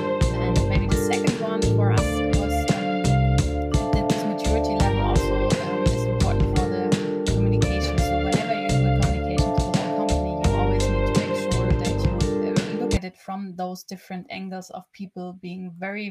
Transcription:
Already playing: G3 D4 F4 G4 A#4 C5 D5
0.21 A#1, kick, closed hi-hat
0.56 G1, kick, closed hi-hat
0.75 kick
0.88 G3 D4 F4 A4, kick, closed hi-hat
0.92 A#4
1.13 closed hi-hat
1.27 snare, closed hi-hat
1.62 A1, closed hi-hat
1.96 D2 D4 A4 C5 D5, kick, closed hi-hat
2.00 F5
2.32 F5, kick, closed hi-hat
2.68 snare, closed hi-hat
3.04 C2, closed hi-hat
3.38 D2, kick, closed hi-hat
3.72 D4 A4 C5 E5 A5, kick, closed hi-hat
3.76 F5
3.93 kick
4.10 F5, snare, closed hi-hat
4.27 A4 D5
4.44 D2 C5 D5 F5, closed hi-hat
4.66 D5 A5
4.79 G1 G3 D4 F4 G4 A#4, kick, closed hi-hat
4.83 A#4
5.16 C5, kick, closed hi-hat
5.50 snare, closed hi-hat
5.86 A#1, kick, closed hi-hat
6.20 G1, kick, closed hi-hat
6.40 kick
6.53 G3 D4 F4 A4, kick, closed hi-hat
6.57 A#4
6.92 snare, closed hi-hat
7.27 A1, closed hi-hat
7.61 D2 D4 A4 C5 D5, kick, closed hi-hat
7.65 F5
7.82 snare
7.98 F5, kick, closed hi-hat
8.33 snare, closed hi-hat
8.69 C2, closed hi-hat
9.03 D2, kick, closed hi-hat
9.36 D4 A4 C5 E5 A5, kick, closed hi-hat
9.41 F5
9.58 kick, closed hi-hat
9.74 snare, closed hi-hat
9.92 A4 D5
10.09 D2 C5 D5 F5, closed hi-hat
10.30 D5 A5
10.43 G1 G3 D4 F4 G4 A#4, kick, closed hi-hat
10.48 A#4
10.80 C5, closed hi-hat
11.15 snare, closed hi-hat
11.51 A#1, closed hi-hat
11.70 kick
11.85 G1, closed hi-hat
12.05 kick
12.17 G3 D4 F4 A4, kick, closed hi-hat
12.21 A#4
12.56 snare, closed hi-hat
12.91 A1, closed hi-hat

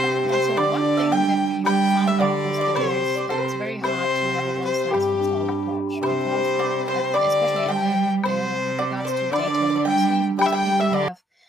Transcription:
Already playing: C3 G3 C5
0.03 C4, low woodblock
0.29 C5
0.51 E5
0.56 D3 D5, high woodblock
0.97 E5
1.05 A5
1.11 G3 G5, low woodblock
1.64 G3 G5, high woodblock
2.06 E5
2.19 D3 D5, low woodblock
2.57 D5 E5
2.61 D5
2.74 C3 C5, high woodblock
2.81 A4
2.89 C5
3.15 D5
3.29 C3 C5, low woodblock
3.82 C3 C5, high woodblock
4.38 low woodblock
4.64 C5
4.91 G2 G3 G4, high woodblock
5.19 D4
5.49 high woodblock, low woodblock
5.86 A5 C6
5.92 E5 G5
6.00 C3 C5 D5, high woodblock
6.06 C5
6.31 G3
6.38 A4
6.58 C4 D5, low woodblock
6.87 C5
7.14 D3 D5, high woodblock
7.56 E5
7.68 G3 G5, low woodblock
7.76 A5
7.82 G5
8.23 C3 C5, high woodblock
8.79 D5, low woodblock
9.00 D5
9.05 C5
9.30 D3 D5, high woodblock
9.39 D5 E5
9.47 D5
9.55 D5
9.62 D5
9.70 D5
9.76 D5
9.85 G3 G5, low woodblock
10.38 G3 G5, high woodblock
10.42 G5
10.46 E5
10.51 G5
10.80 E5
10.92 D3 D5, low woodblock

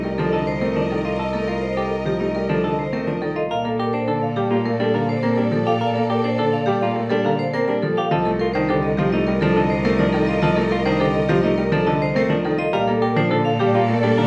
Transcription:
Already playing: C2 A#4 D#5
0.04 G3 A#4
0.18 F3 D4 A4
0.33 D3 A4 D#5
0.47 C5
0.61 A3 C4 A#4
0.76 F3 D4 D5
0.90 D#3 A4
1.05 F4 D#5
1.18 A4 D#5
1.33 A3 A4
1.48 F4 A#4
1.62 C5
1.77 G4 A4
1.91 D#5
2.05 F3 G4
2.20 A3 D#4 D#5
2.35 G3 A#4
2.49 F3 D4 A4
2.64 D3 A4 D#5
2.79 C5
2.93 A3 C4 A#4
3.07 F3 D4 D5
3.22 D#3 A4
3.36 F4 D#5
3.50 A#2 A4 A#4 D5 F5
3.64 A#3 A4
3.79 G4 A#4
3.93 D4 C5
4.08 D3 A4
4.22 F5
4.36 G3 G4
4.50 A#3 F4 F5
4.65 A3 A#4
4.80 G3 D4 A4
4.94 D3 A#4 F5
5.09 C5
5.23 A#3 C4 A#4
5.37 G3 D4 D5
5.52 F3 A4
5.67 G4 F5
5.81 A#4 F5
5.96 A#3 A4
6.10 G4 A#4
6.24 D4 C5
6.38 D3 A4
6.53 F5
6.66 G3 G4
6.81 A#3 F4 F5
6.96 A3 A#4
7.09 G3 D4 A4
7.25 D3 A#4 F5
7.39 C5
7.53 A#3 C4 A#4
7.68 G3 D4 D5
7.83 F3 A4
7.97 G4 F5
8.11 C2 F3 A4 A#4 D#5
8.25 A3 A4
8.39 F4 A#4
8.54 D#3 D4 C5
8.69 D3 G4 A4
8.83 D#5
8.97 F3 F4 G4
9.12 A3 D#4 D#5
9.27 G3 A#4
9.41 F3 D4 A4
9.56 D3 A4 D#5
9.70 C5
9.85 A3 C4 A#4
9.98 F3 D4 D5
10.13 D#3 A4
10.27 F4 D#5
10.42 F3 A4 D#5
10.56 A3 A4
10.71 F4 A#4
10.85 D#3 D4 C5
11.00 D3 G4 A4
11.15 D#5
11.29 F3 F4 G4
11.43 A3 D#4 D#5
11.58 G3 A#4
11.72 F3 D4 A4
11.87 D3 A4 D#5
12.02 C5
12.15 A3 C4 A#4
12.30 F3 D4 D5
12.45 D#3 A4
12.59 F4 D#5
12.73 A#2 G3 A4 A#4 D5 F5
12.87 A#3 A4
13.02 G4 A#4
13.16 F3 D4 C5
13.31 D3 A4
13.45 F5
13.59 G3 G4
13.74 A#3 F4 F5
13.88 A3 A#4
14.03 G3 D4 A4
14.17 D3 A#4 F5

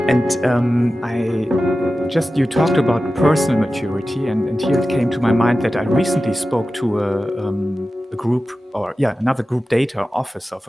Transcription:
Already playing: F#3 C#4 F4 G#4
1.51 F#3 C#4
1.58 F4
2.56 F#3 C#4 F4
3.17 F#3 C#4
3.24 G#4
4.63 F#3 C#4 F4
5.27 F#3 C#4 F4
5.86 F#3
5.91 C#4
5.96 F4

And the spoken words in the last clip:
and um, i just you talked about personal maturity and, and here it came to my mind that i recently spoke to a, um, a group or yeah another group data officer of